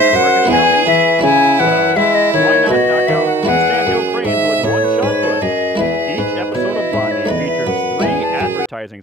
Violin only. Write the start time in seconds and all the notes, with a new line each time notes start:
Already playing: C5
0.50 G#4
1.24 E4
1.97 E4
2.71 F#4
3.47 G#4
4.25 E5
4.63 C#5
5.02 B4
5.22 A4
5.41 G#4
5.80 G#4
6.55 E4
7.30 B4
8.04 G#4